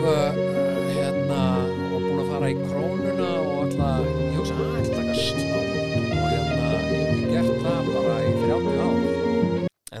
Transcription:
Already playing: felt piano C#3 C#4 F#4 A#4, cello F#3, violin section A#4
0.16 cello F#3, violin section C#5
0.36 felt piano F#4 A#4
0.56 felt piano C#4
0.76 felt piano F#4 A#4
0.95 felt piano F#4 A#4
1.15 felt piano C#3
1.35 felt piano F#2, cello F#3, violin section A#4
1.56 felt piano F#4 A#4
1.77 felt piano C#4
1.97 felt piano F#4 A#4
2.17 felt piano F#4 A#4
2.38 felt piano C#3
2.56 cello F#3, violin section C#5
2.78 felt piano F#4 A#4
2.98 felt piano C#4
3.19 felt piano F#4 A#4
3.39 felt piano F#4 A#4
3.59 felt piano C#3
3.76 felt piano D#2, cello A#2, violin section C5
3.98 cello C#3, felt piano G4 A#4
4.18 cello D#3, felt piano C#4
4.38 cello G3, felt piano G4 A#4
4.57 cello D#3, felt piano G4 A#4
4.76 felt piano A#2, cello C#3
4.95 cello A#2, violin section D#5
5.15 cello C#3, felt piano G4 A#4
5.35 cello D#3, felt piano C#4
5.54 cello G3, felt piano G4 A#4
5.74 cello D#3, felt piano G4 A#4
5.93 felt piano A#2, cello C#3
6.12 felt piano D#2, cello A#2, violin section F5
6.31 cello C#3, felt piano G4 A#4
6.51 cello D#3, felt piano C#4, violin section D#5
6.71 cello G3, felt piano G4 A#4
6.90 cello D#3, felt piano G4 A#4
7.10 felt piano A#2, cello C#3
7.28 cello A#2, violin section C5
7.48 cello C#3, felt piano G4 A#4
7.67 cello D#3, felt piano C#4
7.87 cello G3, felt piano G4 A#4
8.06 cello D#3, felt piano G4 A#4
8.26 felt piano A#2, cello C#3
8.42 felt piano F2, cello F3, violin section A#4
8.64 cello G#3, felt piano G#4 C#5
8.83 cello A#3, felt piano C#4
9.02 cello C#4, felt piano G#4 C#5
9.22 cello A#3, felt piano G#4 C#5
9.42 felt piano F3, cello G#3
9.60 cello F3, violin section C#5

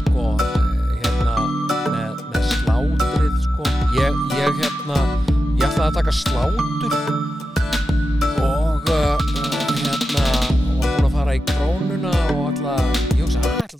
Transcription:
0.06 808-style bass B1, synth pluck D3 F#3 B3 D4, kick
0.39 steel-string acoustic guitar D4 F#4 B4, synth bell E6
0.55 808-style bass B1, synth pluck D3 F#3 B3 D4, kick
1.04 808-style bass B1, synth pluck D3 F#3 B3 D4, steel-string acoustic guitar D4 F#4 B4, synth bell E6, snare, clap
1.21 kick
1.37 synth pluck D3 F#3 B3 D4, synth bell D6
1.69 steel-string acoustic guitar D4 F#4 B4, synth bell E6
1.85 synth pluck D3 F#3 B3 D4, muted steel-string acoustic guitar stroke, cross-stick
2.18 muted steel-string acoustic guitar stroke
2.34 808-style bass A1, synth pluck D3 F#3 B3 D4, steel-string acoustic guitar D4 F#4 B4, synth bell F#6, kick
2.51 snare, clap
2.67 808-style bass B1, synth pluck D3 F#3 B3 D4, kick
2.99 steel-string acoustic guitar D4 F#4 B4, synth bell E6
3.16 808-style bass B1, synth pluck D3 F#3 B3 D4, kick
3.65 808-style bass B1, synth pluck D3 F#3 B3 D4, steel-string acoustic guitar D4 F#4 B4, synth bell E6, snare, clap
3.81 kick
3.97 synth pluck D3 F#3 B3 D4, synth bell D6, kick
4.30 steel-string acoustic guitar D4 F#4 B4
4.46 synth pluck D3 F#3 B3 D4, synth bell D6, muted steel-string acoustic guitar stroke, cross-stick
4.63 snare, clap
4.79 muted steel-string acoustic guitar stroke
4.95 808-style bass A1, synth pluck D3 F#3 B3 D4, steel-string acoustic guitar D4 F#4 B4, kick
5.28 808-style bass A1, synth pluck D3 E3 A3 D4, kick
5.60 steel-string acoustic guitar D4 E4 A4, synth bell E6
5.77 808-style bass A1, synth pluck D3 E3 A3 D4, kick
6.26 808-style bass A1, synth pluck D3 E3 A3 D4, steel-string acoustic guitar D4 E4 A4, synth bell E6, snare, clap
6.42 kick
6.58 synth pluck D3 E3 A3 D4, synth bell D6
6.91 steel-string acoustic guitar D4 E4 A4, synth bell E6
7.07 synth pluck D3 E3 A3 D4, muted steel-string acoustic guitar stroke, cross-stick
7.40 muted steel-string acoustic guitar stroke
7.56 808-style bass G1, synth pluck D3 E3 A3 D4, steel-string acoustic guitar D4 E4 A4, synth bell F#6, kick
7.73 snare, clap
7.89 808-style bass A1, synth pluck D3 E3 A3 D4, kick
8.21 steel-string acoustic guitar D4 E4 A4, synth bell E6
8.38 808-style bass A1, synth pluck D3 E3 A3 D4, kick
8.86 808-style bass A1, synth pluck D3 E3 A3 D4, steel-string acoustic guitar D4 E4 A4, synth bell D6, snare, clap
9.03 kick
9.19 synth pluck D3 E3 A3 D4, synth bell E6, kick, snare
9.28 snare
9.36 snare
9.44 snare
9.52 steel-string acoustic guitar D4 E4 A4, snare
9.60 snare
9.68 synth pluck D3 E3 A3 D4, synth bell E6, muted steel-string acoustic guitar stroke, snare
9.77 snare
9.85 snare
9.93 snare
10.01 muted steel-string acoustic guitar stroke, snare
10.09 snare
10.17 808-style bass G1, synth pluck D3 E3 A3 D4, steel-string acoustic guitar D4 E4 A4, snare
10.25 snare
10.34 snare
10.42 snare
10.50 808-style bass B1, synth pluck D3 F#3 B3 D4, ambient pad B3 D4 F#4 D5, kick
10.82 steel-string acoustic guitar D4 F#4 B4
10.98 808-style bass B1, synth pluck D3 F#3 B3 D4, kick
11.47 808-style bass B1, synth pluck D3 F#3 B3 D4, steel-string acoustic guitar D4 F#4 B4, snare, clap
11.80 synth pluck D3 F#3 B3 D4
12.12 steel-string acoustic guitar D4 F#4 B4, kick
12.29 synth pluck D3 F#3 B3 D4, cross-stick
12.78 808-style bass A1, synth pluck D3 F#3 B3 D4, steel-string acoustic guitar D4 F#4 B4
12.94 snare, clap
13.11 808-style bass B1, synth pluck D3 F#3 B3 D4, kick, closed hi-hat
13.27 closed hi-hat
13.43 steel-string acoustic guitar D4 F#4 B4, closed hi-hat

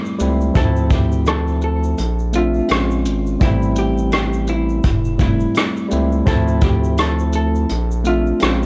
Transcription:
Already playing: tine electric piano G3 A3 C4 E4
0.06 shaker
0.19 analog synth bass C#2, tine electric piano G3 A3 C4, shaker
0.23 tine electric piano E4
0.41 shaker
0.54 analog synth bass D2, tine electric piano F3 A3 C4, hollow-body jazz guitar A4, kick, closed hi-hat, shaker
0.59 tine electric piano D#4
0.65 tine electric piano E4
0.77 shaker
0.90 hollow-body jazz guitar G4, kick, shaker
1.12 shaker
1.26 hollow-body jazz guitar A4, cross-stick, closed hi-hat, shaker
1.47 shaker
1.62 hollow-body jazz guitar A4, shaker
1.84 shaker
1.98 analog synth bass A#1, closed hi-hat, shaker
2.19 shaker
2.33 tine electric piano A3 C4 D4, hollow-body jazz guitar F4, shaker
2.37 tine electric piano E5
2.54 shaker
2.68 analog synth bass A#1, tine electric piano G#3 C4 C#4, cross-stick, closed hi-hat, shaker
2.73 tine electric piano F4
2.91 shaker
3.05 analog synth bass G#1, shaker
3.26 shaker
3.40 analog synth bass A1, tine electric piano G3 A3 C4, hollow-body jazz guitar E4, kick, closed hi-hat, shaker
3.44 tine electric piano E4
3.62 shaker
3.76 hollow-body jazz guitar G4, shaker
3.98 shaker
4.12 hollow-body jazz guitar G4, cross-stick, closed hi-hat, shaker
4.33 shaker
4.47 hollow-body jazz guitar E4, shaker
4.69 shaker
4.83 analog synth bass F1, kick, closed hi-hat, shaker
5.05 shaker
5.18 tine electric piano G3 A3 C4, hollow-body jazz guitar E4, kick, shaker
5.22 tine electric piano E4
5.40 shaker
5.54 cross-stick, closed hi-hat, shaker
5.76 shaker
5.88 analog synth bass C#2, tine electric piano G3 A3 C4, shaker
5.93 tine electric piano E4
6.12 shaker
6.25 analog synth bass D2, tine electric piano F3 A3 C4, hollow-body jazz guitar A4, kick, closed hi-hat, shaker
6.30 tine electric piano E4
6.48 shaker
6.62 hollow-body jazz guitar G4, kick, shaker
6.84 shaker
6.97 hollow-body jazz guitar A4, cross-stick, closed hi-hat, shaker
7.19 shaker
7.33 hollow-body jazz guitar A4, shaker
7.55 shaker
7.69 analog synth bass A#1, closed hi-hat, shaker
7.91 shaker
8.04 tine electric piano A3 C4 D4, hollow-body jazz guitar F4, shaker
8.08 tine electric piano E5
8.27 shaker
8.40 analog synth bass A#1, tine electric piano G#3 C4 C#4, cross-stick, closed hi-hat, shaker
8.44 tine electric piano F4

